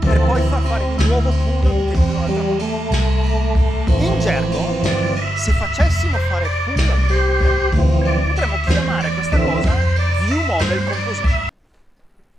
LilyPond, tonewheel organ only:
<<
  \new Staff \with { instrumentName = "Tonewheel organ" } { \time 12/8 \key d \dorian \tempo 4. = 62 a'8 e'8 c'8 e'8 c'8 g8 c'8 g8 a2~ | a4 r8 d''8 <dis'' e''>4. c''8 d''8 d''8 <g' c''>4 | r8 <cis'' d''>8 e''8 c''8 <cis'' d''>8 e''8 c''8 d''8 e''8 c''8 <cis'' d''>8 e''8 | }
  \new Staff \with { instrumentName = "Tonewheel organ" } { \clef bass \time 12/8 \key d \dorian <e f c'>8 r1 r4. | <e f c'>4. <e f c'>8 r1 | <e f c'>8 r2 <d e c'>8 r2. | }
>>